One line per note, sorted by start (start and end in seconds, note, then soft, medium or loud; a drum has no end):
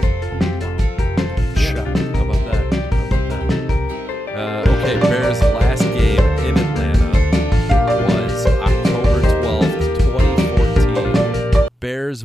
0.01 0.27 F1 medium
0.01 0.31 F3 medium
0.01 0.32 C4 medium
0.01 0.31 F4 medium
0.01 0.29 A4 medium
0.01 0.21 A4 medium
0.01 0.22 C5 medium
0.01 kick loud
0.01 closed hi-hat medium
0.22 0.42 F4 medium
0.22 0.41 A4 medium
0.22 closed hi-hat medium
0.30 0.40 F1 medium
0.30 0.79 C4 soft
0.30 0.78 F4 medium
0.30 0.79 A4 medium
0.41 0.58 F2 medium
0.41 0.61 C4 medium
0.41 0.61 G4 medium
0.41 snare loud
0.41 closed hi-hat medium
0.61 0.85 F1 medium
0.61 0.98 F4 medium
0.61 0.97 A4 medium
0.61 closed hi-hat medium
0.78 0.97 F3 medium
0.78 0.98 C4 medium
0.78 0.99 F4 medium
0.78 1.00 A4 medium
0.78 kick medium
0.78 closed hi-hat medium
0.98 1.31 F1 medium
0.98 1.28 F3 medium
0.98 1.28 C4 medium
0.98 1.28 F4 medium
0.98 1.19 G4 soft
0.98 1.26 A4 medium
0.98 1.18 A#4 medium
0.98 kick medium
0.98 closed hi-hat medium
1.17 1.36 A4 medium
1.17 1.38 C5 medium
1.17 snare loud
1.17 closed hi-hat medium
1.27 1.54 C4 soft
1.27 1.56 F4 medium
1.27 1.56 A4 medium
1.37 1.54 A#1 medium
1.37 1.57 F4 medium
1.37 1.56 A4 medium
1.37 kick medium
1.37 open hi-hat medium
1.55 1.81 C2 medium
1.55 1.85 C3 medium
1.55 1.85 G3 medium
1.55 1.85 C4 medium
1.55 1.86 D#4 medium
1.55 1.84 D#4 medium
1.55 1.84 G4 medium
1.55 1.85 G4 medium
1.55 kick loud
1.55 closed hi-hat medium
1.76 closed hi-hat medium
1.85 1.95 C2 medium
1.85 2.34 C4 soft
1.85 1.96 D4 medium
1.85 2.34 D#4 soft
1.85 1.95 F4 medium
1.85 2.36 G4 soft
1.95 2.12 C3 medium
1.95 2.15 D#4 medium
1.95 2.15 A4 medium
1.95 snare loud
1.95 closed hi-hat medium
2.14 2.39 C2 medium
2.14 2.51 G4 soft
2.14 2.51 A#4 medium
2.14 kick medium
2.14 closed hi-hat medium
2.33 2.53 C3 medium
2.33 2.52 G3 medium
2.33 2.54 C4 medium
2.33 2.54 D#4 medium
2.33 2.54 G4 medium
2.33 kick medium
2.33 closed hi-hat medium
2.53 2.86 C2 medium
2.53 2.82 G3 soft
2.53 2.83 C4 medium
2.53 2.82 D#4 medium
2.53 2.81 G4 medium
2.53 2.73 A4 medium
2.53 2.72 C5 medium
2.53 kick medium
2.53 closed hi-hat medium
2.72 2.91 G4 soft
2.72 2.91 D5 medium
2.72 snare loud
2.72 closed hi-hat medium
2.82 3.12 C4 soft
2.82 3.12 D#4 soft
2.82 3.11 G4 medium
2.91 3.08 A#1 medium
2.91 3.11 G4 medium
2.91 3.11 A#4 medium
2.91 kick medium
2.91 open hi-hat medium
3.11 3.35 C2 loud
3.11 3.41 C3 medium
3.11 3.41 G3 medium
3.11 3.41 C4 medium
3.11 3.41 D#4 medium
3.11 3.31 G4 medium
3.11 3.39 G4 medium
3.11 3.31 C5 medium
3.11 kick medium
3.11 closed hi-hat medium
3.30 3.50 G4 soft
3.30 3.50 A#4 medium
3.30 closed hi-hat medium
3.40 3.48 C2 medium
3.40 3.89 C4 soft
3.40 3.89 D#4 soft
3.40 3.91 G4 medium
3.49 3.66 C3 medium
3.49 3.70 D#4 medium
3.49 3.69 A4 medium
3.49 snare medium
3.49 closed hi-hat medium
3.69 3.85 C2 medium
3.69 4.06 G4 soft
3.69 4.05 A#4 medium
3.69 kick medium
3.69 closed hi-hat medium
3.89 4.08 C3 medium
3.89 4.07 G3 medium
3.89 4.08 C4 medium
3.89 4.09 D#4 medium
3.89 4.09 G4 medium
4.09 4.37 G3 medium
4.09 4.37 C4 medium
4.09 4.38 D#4 medium
4.09 4.37 G4 medium
4.09 4.28 A4 medium
4.09 4.27 C5 medium
4.27 4.47 G4 medium
4.27 4.46 D5 medium
4.38 4.67 C4 soft
4.38 4.67 D#4 soft
4.38 4.66 G4 medium
4.47 4.66 A4 soft
4.47 4.65 C5 medium
4.63 4.90 A#1 loud
4.63 4.83 F3 medium
4.63 6.15 A#3 medium
4.63 4.84 A#3 medium
4.63 6.15 D4 medium
4.63 4.93 D4 medium
4.63 6.16 F4 medium
4.63 4.93 G4 medium
4.63 6.16 G4 medium
4.63 4.84 A#4 loud
4.63 kick loud
4.63 crash loud
4.69 4.85 D4 medium
4.69 4.86 G4 medium
4.83 5.13 F3 medium
4.83 5.14 A#3 medium
4.83 5.12 D4 medium
4.83 5.03 C5 medium
4.83 closed hi-hat medium
4.87 5.11 G4 medium
4.94 5.02 A#1 loud
4.94 5.05 D4 medium
4.94 5.04 F4 medium
5.01 5.20 A#2 loud
5.01 5.23 F4 medium
5.01 5.23 A4 medium
5.01 5.21 D5 loud
5.01 snare loud
5.01 closed hi-hat loud
5.12 5.39 F3 soft
5.12 5.40 A#3 medium
5.12 5.41 D4 medium
5.12 5.41 G4 medium
5.22 5.47 A#1 loud
5.22 5.60 G4 medium
5.22 5.59 A#4 medium
5.22 5.39 D5 loud
5.22 closed hi-hat medium
5.41 5.59 F3 medium
5.41 5.59 A#3 medium
5.41 5.60 D4 medium
5.41 5.60 G4 medium
5.41 5.61 D5 loud
5.41 kick loud
5.41 closed hi-hat loud
5.59 5.93 A#1 loud
5.59 5.77 A#2 medium
5.59 5.78 D3 medium
5.59 5.78 F3 medium
5.59 5.78 A#3 medium
5.59 5.79 D4 medium
5.59 5.79 G4 medium
5.59 5.81 A4 medium
5.59 6.20 A#4 loud
5.59 5.80 C5 medium
5.59 kick loud
5.59 closed hi-hat medium
5.79 6.18 A#2 medium
5.79 7.12 D3 medium
5.79 6.17 F3 medium
5.79 6.17 A#3 medium
5.79 6.18 D4 medium
5.79 6.18 G4 medium
5.79 5.98 A#4 medium
5.79 5.99 D5 medium
5.79 snare loud
5.79 closed hi-hat loud
5.99 6.15 C2 loud
5.99 6.19 G4 medium
5.99 6.18 A#4 medium
5.99 kick medium
5.99 open hi-hat medium
6.17 6.43 D2 loud
6.17 6.35 F3 medium
6.17 7.68 A3 medium
6.17 6.37 D4 medium
6.17 7.68 D4 medium
6.17 6.37 F4 medium
6.17 7.69 F4 medium
6.17 6.37 A4 medium
6.17 6.38 A4 medium
6.17 7.69 A4 medium
6.17 6.38 C5 loud
6.17 kick loud
6.17 closed hi-hat medium
6.36 6.66 F3 medium
6.36 6.66 D4 medium
6.36 6.66 F4 medium
6.36 6.57 G4 medium
6.36 7.10 A4 medium
6.36 6.65 A4 medium
6.36 6.56 A#4 medium
6.36 closed hi-hat medium
6.47 6.55 D2 loud
6.56 6.73 D3 loud
6.56 6.76 F4 medium
6.56 6.76 A4 medium
6.56 snare loud
6.56 closed hi-hat loud
6.66 6.94 D4 soft
6.66 6.95 F4 medium
6.66 6.95 A4 medium
6.75 7.00 D2 medium
6.75 7.11 A#3 medium
6.75 7.12 G4 medium
6.75 closed hi-hat medium
6.94 7.12 F3 medium
6.94 7.13 D4 medium
6.94 7.13 F4 medium
6.94 7.13 A4 medium
6.94 kick loud
6.94 closed hi-hat loud
7.13 7.46 D2 loud
7.13 7.32 D3 medium
7.13 7.32 F3 medium
7.13 7.33 D4 medium
7.13 7.33 F4 medium
7.13 7.33 A4 loud
7.13 7.33 A4 medium
7.13 7.32 C5 medium
7.13 kick loud
7.13 closed hi-hat medium
7.33 7.71 D3 medium
7.33 7.71 F3 medium
7.33 7.72 D4 loud
7.33 7.72 F4 loud
7.33 7.51 A4 medium
7.33 7.72 A4 loud
7.33 7.52 D5 medium
7.33 snare loud
7.33 closed hi-hat medium
7.52 7.68 A1 medium
7.52 7.71 F4 medium
7.52 7.71 A4 medium
7.52 kick loud
7.52 open hi-hat medium
7.69 7.95 A#1 loud
7.69 7.88 F3 medium
7.69 9.21 A#3 medium
7.69 7.89 A#3 medium
7.69 7.98 D4 medium
7.69 9.22 D4 medium
7.69 7.91 F4 medium
7.69 9.22 F4 medium
7.69 7.98 G4 medium
7.69 7.90 F5 loud
7.69 kick loud
7.69 closed hi-hat loud
7.73 9.22 G4 medium
7.73 7.92 G4 medium
7.87 8.19 F3 medium
7.87 8.19 A#3 medium
7.87 8.48 D5 loud
7.87 closed hi-hat medium
7.92 8.19 F4 medium
7.92 8.18 G4 medium
7.99 8.08 A#1 loud
7.99 8.09 D4 medium
7.99 8.08 F4 medium
8.08 8.25 A#2 loud
8.08 8.29 F4 medium
8.08 8.28 A4 medium
8.08 snare loud
8.08 closed hi-hat medium
8.19 8.46 F3 soft
8.19 8.48 A#3 soft
8.19 8.48 F4 medium
8.19 8.48 G4 medium
8.27 8.52 A#1 medium
8.27 8.65 G4 medium
8.27 8.64 A#4 medium
8.27 closed hi-hat loud
8.45 8.67 F3 medium
8.45 8.67 A#3 medium
8.45 9.06 C5 loud
8.45 kick loud
8.45 closed hi-hat medium
8.49 8.68 F4 medium
8.49 8.68 G4 medium
8.66 8.99 A#1 medium
8.66 8.84 A#2 medium
8.66 8.84 D3 medium
8.66 8.85 F3 medium
8.66 8.85 A#3 medium
8.66 8.85 F4 medium
8.66 8.86 G4 medium
8.66 8.86 A4 medium
8.66 8.85 C5 medium
8.66 kick loud
8.66 closed hi-hat medium
8.85 9.24 A#2 medium
8.85 9.24 D3 medium
8.85 9.22 F3 loud
8.85 9.23 A#3 medium
8.85 9.24 F4 medium
8.85 9.25 G4 medium
8.85 9.03 A#4 medium
8.85 9.05 D5 medium
8.85 snare loud
8.85 closed hi-hat loud
9.04 9.21 D2 medium
9.04 9.23 G4 medium
9.04 9.24 A#4 medium
9.04 9.24 D5 loud
9.04 kick medium
9.04 open hi-hat medium
9.22 9.48 D#2 loud
9.22 9.40 F3 medium
9.22 10.17 A#3 medium
9.22 9.42 A#3 medium
9.22 10.17 D#4 medium
9.22 9.43 F4 medium
9.22 10.18 F4 medium
9.22 9.43 G4 medium
9.22 10.18 G4 medium
9.22 9.43 G4 medium
9.22 9.43 C5 loud
9.22 9.59 D#5 medium
9.22 kick loud
9.22 closed hi-hat medium
9.42 9.71 F3 medium
9.42 9.72 A#3 medium
9.42 9.72 F4 medium
9.42 9.62 G4 medium
9.42 9.70 G4 medium
9.42 9.62 A#4 medium
9.42 closed hi-hat medium
9.51 9.60 D#2 loud
9.61 9.78 D#3 loud
9.61 9.81 F4 medium
9.61 9.80 A4 loud
9.61 snare loud
9.61 closed hi-hat medium
9.71 9.99 A#3 medium
9.71 10.00 F4 medium
9.71 10.00 G4 medium
9.80 10.05 D#2 medium
9.80 10.17 G4 medium
9.80 10.17 A#4 medium
9.80 closed hi-hat medium
9.99 10.18 F3 medium
9.99 10.18 A#3 medium
9.99 10.19 F4 medium
9.99 10.19 G4 medium
9.99 kick loud
9.99 closed hi-hat loud
10.19 10.51 D#2 loud
10.19 10.37 D#3 medium
10.19 10.38 F3 medium
10.19 10.75 A#3 medium
10.19 10.38 A#3 medium
10.19 10.77 D#4 medium
10.19 10.38 F4 medium
10.19 10.76 F4 medium
10.19 10.77 G4 medium
10.19 10.39 G4 medium
10.19 10.39 A4 medium
10.19 10.38 C5 medium
10.19 kick loud
10.19 closed hi-hat medium
10.38 10.76 D#3 loud
10.38 10.76 F3 medium
10.38 10.76 A#3 loud
10.38 10.78 F4 medium
10.38 10.77 G4 loud
10.38 10.57 A#4 medium
10.38 10.58 D5 medium
10.38 snare loud
10.38 closed hi-hat loud
10.57 10.74 A1 loud
10.57 10.76 G4 medium
10.57 10.77 A#4 medium
10.57 kick loud
10.57 open hi-hat medium
10.76 11.01 A#1 loud
10.76 10.93 F3 medium
10.76 11.68 A#3 medium
10.76 10.94 A#3 medium
10.76 11.68 D4 medium
10.76 11.04 D4 medium
10.76 11.68 F4 medium
10.76 10.96 F4 medium
10.76 11.04 G4 loud
10.76 11.68 G4 medium
10.76 10.96 G4 medium
10.76 10.81 A#4 loud
10.76 kick loud
10.76 closed hi-hat medium
10.95 11.24 F3 medium
10.95 11.24 A#3 medium
10.95 11.24 F4 medium
10.95 11.23 G4 medium
10.95 11.01 C5 medium
10.95 closed hi-hat medium
11.05 11.14 A#1 loud
11.05 11.15 D4 medium
11.05 11.15 F4 medium
11.14 11.31 A#2 loud
11.14 11.34 F4 medium
11.14 11.33 A4 medium
11.14 11.53 D5 loud
11.14 snare loud
11.14 closed hi-hat medium
11.24 11.51 F3 medium
11.24 11.52 A#3 medium
11.24 11.53 F4 soft
11.24 11.53 G4 medium
11.34 11.58 A#1 loud
11.34 11.68 G4 medium
11.34 11.68 A#4 medium
11.34 closed hi-hat medium
11.52 11.68 F3 medium
11.52 11.68 A#3 medium
11.52 11.68 F4 medium
11.52 11.68 G4 medium
11.52 11.68 D5 loud
11.52 kick loud
11.52 closed hi-hat loud